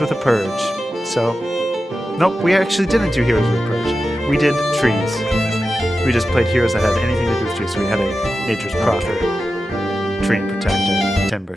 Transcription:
Already playing: C3 G3 C4 E4 G4 C5
0.12 G3 C4 E4 G4 D5
0.27 G3 C4 E4 G4 E5
0.43 C3 G3 C4 E4 G4 D5
0.61 G3 C4 E4 G4
0.75 G3 C4 E4 G4 C5
0.91 F3 C4 F4 A4
1.09 F3 C4 F4 A4
1.25 F3 C4 F4 A4 A#4
1.40 F3 C4 F4 A4 C5
1.58 F3 C4 F4 A4
1.74 F3 C4 F4 A4
1.89 G2 D3 G3 A#3 D4 G4
2.08 G3 A#3 D4 G4
2.14 G4 A4
2.23 G3 A#3 D4 G4
2.38 G2 D3 G3 A#3 D4 F4 G4
2.44 G4
2.55 G3 A#3 D4 G4
2.71 G3 A#3 D4 G4
2.87 A#1 A#2 D3 F3 C4 D4 A#4 D5
3.00 F3 E5
3.05 C4 D4 A#4 C5
3.19 F3 C4 D4 A#4
3.32 A#2 D3 G4 C5
3.36 F3 C4 D4 G4 A#4
3.53 F3 C4 D4 F4 A#4
3.66 F3 C4 F4 G4
3.70 D4 F4 A#4
3.84 D2 D3 F3 D4 F4 A4
4.02 F3 D4 F4 A4 A#4
4.18 F3 D4 F4 A4 C5
4.30 D3 E5
4.34 D3 F3 D4 F4 A4 D5
4.52 F3 D4 F4 A4
4.68 F3 D4 F4 A4
4.78 A1 G4
4.82 A2 E3 A3 C4 E4 A4
5.00 A3 C4 E4 A4 A#4
5.13 A3 C5 D5
5.18 C4 E4 A4
5.27 G5
5.31 A2 E3 A3 C4 E4 A4 E5
5.46 G5
5.50 A3 C4 E4 A4 E5
5.62 A3 G5 A5
5.66 C4 E4 A4
5.75 F1 F5 A5
5.80 F3 C4 F4 A4 F5
5.98 F3 C4 F4 A4 E5
6.13 F3 C4 F4 A4 D5
6.28 F2 F3 C4 F4 A4 C5
6.47 F3 C4 F4 A4
6.62 F3 C4 F4 A4
6.77 F1 F3 C4 F4 A4 D5
6.91 E5
6.95 F3 C4 A4 C5
7.03 D5
7.07 F3 A#4 C5
7.12 C4 F4 A4 A#4
7.26 F2 F3 C4 F4 G4 A4
7.44 F3 C4 F4 A4
7.57 F3 C4 F4 G4
7.62 A4
7.74 C2 C3 G3 C4 E4 G4 D5
7.93 G3 C4 E4 G4 C5
8.06 G3 C4 D5 E5
8.10 E4 G4 D5
8.23 C3 G3 C4 E4 G4 E5
8.40 G3 C4 E4 G4
8.56 G3 C4 E4 G4
8.72 F2 F3 C4 F4 A4 D5
8.90 F3 C4 F4 A4 C5
9.05 F3 C4 F4 A4 A#4
9.17 F3 C4 C5
9.21 F4 G4 A4
9.39 F3 C4 F4 A4
9.55 F3 C4 F4 A4
9.69 G2 D3 G3 A#3 D4 G4
9.88 G3 A#3 D4 G4
10.03 G3 A#3 D4 G4
10.18 G2 D3 G3 A#3 D4 G4
10.37 G3 A#3 D4 G4
10.53 G3 A#3 D4 G4
10.61 F5
10.67 G2 D3 G3 A#3 D4 G4 G5
10.77 G3 A#3 D4 G4
10.86 G3 A#3 D4 G4
11.00 G3 A#3 D4 G4 F5
11.15 G2 D3 G3 A#3 D4 G4 E5
11.24 A#3 D4 G4

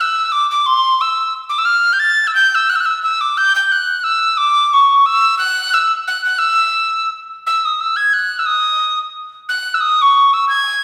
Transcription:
0.01 E6
0.32 D6
0.51 D6
0.66 C6
1.01 E6
1.49 D6
1.58 E6
1.65 F6
1.93 G6
1.99 A6
2.27 E6
2.34 G6
2.55 E6
2.69 F#6
2.76 E6
2.80 F#6
2.85 E6
3.03 E6
3.21 D6
3.37 G6
3.55 G6
3.71 F#6
4.04 E6
4.37 D6
4.73 C#6
5.06 E6
5.38 F#6
5.74 E6
6.07 F#6
6.25 F#6
6.38 E6
7.46 E6
7.65 D#6
7.80 E6
7.96 G#6
8.13 F#6
8.39 E6
8.46 D#6
9.49 F#6
9.74 E6
9.80 D#6
10.02 C#6
10.33 E6
10.49 G#6

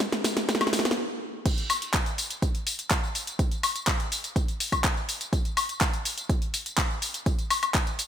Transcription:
0.00 kick, snare, closed hi-hat, tambourine
0.12 snare, closed hi-hat
0.24 snare, open hi-hat, tambourine
0.37 snare, closed hi-hat, tambourine
0.49 kick, snare, closed hi-hat, tambourine
0.55 snare
0.61 snare, closed hi-hat, high woodblock
0.67 snare
0.73 snare, open hi-hat, tambourine
0.79 snare
0.85 kick, snare, closed hi-hat, tambourine
0.91 snare
1.46 kick, closed hi-hat, tambourine, crash
1.58 closed hi-hat, tambourine
1.70 open hi-hat, tambourine, high woodblock
1.82 closed hi-hat, tambourine
1.94 kick, clap, closed hi-hat, tambourine
2.06 closed hi-hat, tambourine
2.18 open hi-hat, tambourine
2.31 closed hi-hat, tambourine
2.42 kick, closed hi-hat, tambourine
2.55 closed hi-hat, tambourine
2.67 open hi-hat, tambourine
2.79 closed hi-hat, tambourine
2.91 kick, clap, closed hi-hat, tambourine
3.04 tambourine
3.15 open hi-hat, tambourine
3.27 closed hi-hat, tambourine
3.39 kick, closed hi-hat, tambourine
3.51 closed hi-hat, tambourine
3.63 open hi-hat, tambourine, high woodblock
3.76 closed hi-hat, tambourine
3.87 kick, clap, closed hi-hat, tambourine
4.00 closed hi-hat, tambourine
4.12 open hi-hat, tambourine
4.24 closed hi-hat, tambourine
4.36 kick, closed hi-hat, tambourine
4.48 closed hi-hat, tambourine
4.60 open hi-hat, tambourine
4.72 kick, closed hi-hat, tambourine, high woodblock
4.84 kick, clap, closed hi-hat, tambourine
4.97 tambourine
5.09 open hi-hat, tambourine
5.21 closed hi-hat, tambourine
5.33 kick, closed hi-hat, tambourine
5.45 closed hi-hat, tambourine
5.57 open hi-hat, tambourine, high woodblock
5.69 closed hi-hat, tambourine
5.81 kick, clap, closed hi-hat, tambourine
5.93 closed hi-hat, tambourine
6.05 open hi-hat, tambourine
6.18 closed hi-hat, tambourine
6.29 kick, closed hi-hat, tambourine
6.42 closed hi-hat, tambourine
6.54 open hi-hat, tambourine
6.66 closed hi-hat, tambourine
6.78 kick, clap, closed hi-hat, tambourine
6.91 tambourine
7.02 open hi-hat, tambourine
7.14 closed hi-hat, tambourine
7.26 kick, closed hi-hat, tambourine
7.39 closed hi-hat, tambourine
7.50 open hi-hat, tambourine, high woodblock
7.63 closed hi-hat, tambourine, high woodblock
7.74 kick, clap, closed hi-hat, tambourine
7.87 closed hi-hat, tambourine
7.99 open hi-hat, tambourine

